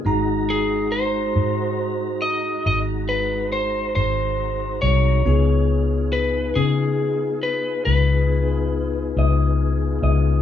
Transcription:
X:1
M:12/8
L:1/8
Q:3/8=46
K:Db
V:1 name="Clean electric guitar"
z12 | z8 z e2 e |]
V:2 name="Lead electric guitar"
z A c3 e e _c =c c2 d- | d2 _c A2 c c4- c z |]
V:3 name="Tine electric piano"
[A,EGb]12 | [_CEFA]12 |]
V:4 name="Tonewheel organ"
[A,EGb]12 | [_CEFA]12 |]
V:5 name="Fingered electric bass" clef=bass
A,,,3 A,,3 A,,,3 A,,,2 C,, | D,,3 D,3 D,,3 D,,2 D,, |]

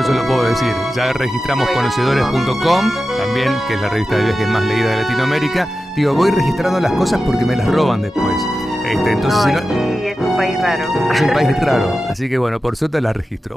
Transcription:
X:1
M:4/4
L:1/16
Q:1/4=118
K:F#m
V:1 name="Violin section"
c'8 b8 | c'12 b4 | a8 b4 a4 | [K:F#] a4 g4 f4 c3 z |
b4 a4 g4 d3 z | f4 a4 g f3 e3 z |]
V:2 name="Bandoneon"
[Ee]6- [Ee] z4 z [Ff]2 [Gg]2- | [Gg]2 [^E^e]2 [Ff] [Ee]2 [Cc] [B,B]3 [Cc]3 [Ee]2 | [Ff]12 z4 | [K:F#] z16 |
z16 | z16 |]
V:3 name="Grand piano" clef=bass
[B,,,B,,D,F,B,F]16 | [C,,C,G,B,^E]16 | [F,,C,F,A,F]16 | [K:F#] [F,,C,F,A,E]6 [C,,C,E,F,A,]6 [F,,C,F,A,E]2 z2 |
[B,,,B,,D,G,B,F]6 [F,,,F,,D,G,B,F]6 [B,,,B,,D,G,B,F]2 z2 | [A,,,A,,C,F,A,F]6 [A,,,A,,C,F,A,F]6 [A,,,A,,C,F,A,F]2 z/2 A,,,/2 B,,,/2 z/2 |]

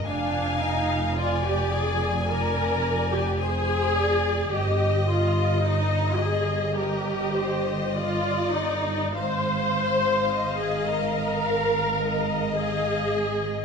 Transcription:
X:1
M:4/4
L:1/16
Q:1/4=53
K:Eb
V:1 name="Violin section"
a4 a8 a4 | e4 e4 e8 | f12 f2 e2 |]
V:2 name="Violin section"
f4 d4 d4 c2 d2 | e8 B2 c2 d4 | c4 e4 f2 e6 |]
V:3 name="Viola section"
D2 E2 F G A2 B3 G A4 | G2 F2 E2 A2 G4 F2 E2 | c4- c A B6 A4 |]
V:4 name="Cello section" clef=bass
F,,16 | G,,16 | A,,16 |]
V:5 name="Double bass section" clef=bass
F,,,16 | G,,,16 | A,,,16 |]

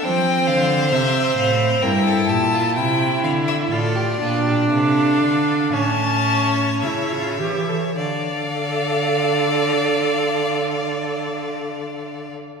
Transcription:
X:1
M:4/4
L:1/16
Q:1/4=56
K:Dm
V:1 name="Violin"
g2 f2 e2 f2 g2 a2 g2 f e | d4 f4 a4 e4 | f16 |]
V:2 name="Violin"
c8 B A G F E4 | A G F G A4 ^c8 | d16 |]
V:3 name="Viola"
C4 C4 E4 E4 | F2 D6 ^C4 E F G A | A16 |]
V:4 name="Cello" clef=bass
F,2 D,2 C,2 A,,2 G,,2 B,,2 C,2 D,2 | A,,2 B,,2 C,2 D,2 A,,4 ^C,2 E,2 | D,16 |]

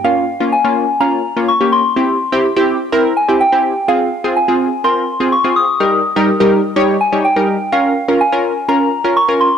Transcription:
X:1
M:4/4
L:1/16
Q:1/4=125
K:Bbdor
V:1 name="Synth bell"
f4 a4 b4 d'2 c'2- | c'6 z4 a2 g4 | f4 a4 c'4 d'2 e'2- | e'6 z4 a2 g4 |
f4 a4 b4 d'2 c'2 |]
V:2 name="Analog polysynth"
[B,DF]2 z [B,DF] z [B,DF]2 z [B,DF]2 z [B,DF] z [B,DG]2 z | [C=EG]2 z [CEG] z [CEG]2 z [CEB]2 z [CEG] z [CEG]2 z | [CFA]2 z [CFA] z [CFA]2 z [CFB]2 z [CFA] z [CFA]2 z | [G,EGB]2 z [G,EGB] z [G,EGB]2 z [G,EGd]2 z [G,EGd] z [G,EGB]2 z |
[DFB]2 z [DFB] z [DFB]2 z [DFB]2 z [DFB] z [DFB]2 z |]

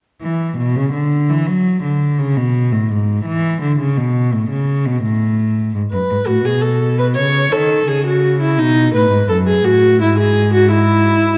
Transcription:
X:1
M:4/4
L:1/16
Q:1/4=84
K:Bdor
V:1 name="Viola"
z16 | z16 | z B2 F G A2 B c2 A2 G F2 E | ^D2 B2 A G F2 E G2 F E4 |]
V:2 name="Cello" clef=bass
z E,2 B,, C, D,2 E, F,2 D,2 C, B,,2 A,, | G,,2 E,2 D, C, B,,2 A,, C,2 B,, A,,4 | G,, F,, G,, A,, B,,4 C,2 ^D,2 C,4 | B,,2 A,, G,, F,,2 A,,2 G,,8 |]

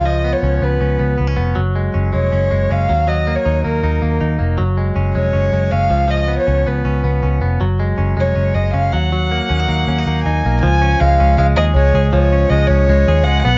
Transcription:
X:1
M:4/4
L:1/16
Q:1/4=159
K:C#mix
V:1 name="Violin"
d3 c3 B6 z4 | z6 c6 e4 | d3 c3 A6 z4 | z6 c6 e4 |
d3 c3 B6 z4 | z6 c4 d2 e2 f2- | f12 g4 | g4 e4 e2 d2 c4 |
c4 d2 c6 f2 f2 |]
V:2 name="Clean electric guitar"
E,2 B,2 C2 B,2 C2 B,2 B, C B,2 | F,2 G,2 C2 G,2 C2 G,2 C2 F,2 | F,2 A,2 D2 A,2 D2 A,2 D2 A,2 | F,2 G,2 C2 G,2 C2 G,2 C2 E,2 |
E,2 B,2 C2 B,2 C2 B,2 C2 B,2 | F,2 G,2 C2 G,2 C2 G,2 C2 F,2 | F,2 A,2 C D A,2 C D A,2 D2 A,2 | E,2 C2 G,2 C2 G,2 G2 G,2 G2 |
E,2 C2 G,2 C2 G,2 G2 G,2 B,2 |]
V:3 name="Picked electric bass" clef=bass
C,,4 C,,2 C,,2 C,,2 C,,2 C,,2 E,,,2 | F,,,4 F,,,2 E,,,2 F,,,2 F,,,2 F,,,2 D,,2- | D,,4 D,,2 D,,2 D,,2 D,,2 D,,2 E,,,2 | F,,,4 F,,,2 E,,,2 F,,,2 F,,,2 F,,,2 C,,2- |
C,,4 C,,2 C,,2 C,,2 C,,2 C,,2 E,,,2 | F,,,4 F,,,2 E,,,2 F,,,2 F,,,2 F,,,2 D,,2- | D,,4 D,,2 D,,2 D,,2 D,,2 D,,2 B,,,2 | C,,4 C,,2 C,,2 C,,2 D,,2 C,,2 C,,2 |
C,,4 C,,2 C,,2 C,,2 D,,2 C,,2 B,,,2 |]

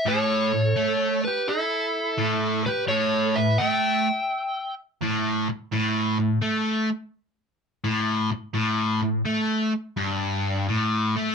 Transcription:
X:1
M:4/4
L:1/8
Q:"Swing" 1/4=85
K:Amix
V:1 name="Electric slide guitar"
c3 B A3 B | c e g3 z3 | z8 | z8 |]
V:2 name="Lead electric guitar"
A3 G E3 G | A B e3 z3 | z8 | z8 |]
V:3 name="Distorted electric guitar" clef=bass
A,, A,, A, z3 A,, z | A,, A,, A, z3 A,, z | A,, A,, A, z3 A,, z | A,, A,, A, z G,,2 A,, A, |]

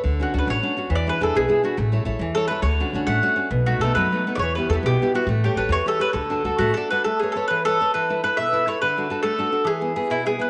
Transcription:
X:1
M:6/8
L:1/16
Q:3/8=137
K:D
V:1 name="Mandolin"
z2 F2 B2 c6 | d2 B2 A2 ^G4 F2 | z8 A2 B2 | c6 f6 |
z2 F2 A2 B4- B3/2 d/2 | c2 B2 A2 G4 F2 | z2 G2 B2 c2 A2 B2 | A6 F2 A2 B2 |
[K:A] A2 G2 A2 B2 A4 | B4 B2 e4 c2 | B6 A6 | G6 E2 G2 B2 |]
V:2 name="Nylon-string guitar"
D,2 [CDF]2 [CDF]2 A,2 [CDF]2 [CDF]2 | E,2 [DE^G]2 [DEG]2 B,,2 [DEG]2 [DEG]2 | A,2 [EAc]2 [EAc]2 E,2 [EAc]2 [EAc]2 | D,2 [CDF]2 [CDF]2 A,2 [CDF]2 [CDF]2 |
B,,2 [A,B,^D]2 [A,B,D]2 F,2 [A,B,D]2 [A,B,D]2 | E,2 [B,EG]2 [B,EG]2 B,,2 [B,EG]2 [B,EG]2 | A,2 [GAc]2 [GAc]2 E,2 [GAc]2 [GAc]2 | D,2 [DFA]2 [DFA]2 A,2 [DFAd]2 [DFAf]2 |
[K:A] A,2 [ABc]2 [ABc]2 E,2 [ABc]2 [ABc]2 | E,2 [EAB]2 [EAB]2 B,,2 [EAB]2 [EAB]2 | D,2 [DFA]2 [DFA]2 A,2 [DFA]2 [DFA]2 | E,2 [B,EG]2 [B,EG]2 B,,2 [B,EG]2 [B,EG]2 |]
V:3 name="Upright bass" clef=bass
D,,4 D,,2 A,,,2 z4 | E,,4 E,,2 B,,,2 z4 | A,,,4 A,,,2 E,,2 z4 | D,,4 D,,2 A,,,2 z4 |
B,,,4 B,,,2 F,,2 z4 | E,,4 E,,2 B,,,2 z4 | A,,,4 A,,,2 E,,2 z4 | D,,4 D,,2 A,,,2 z4 |
[K:A] z12 | z12 | z12 | z12 |]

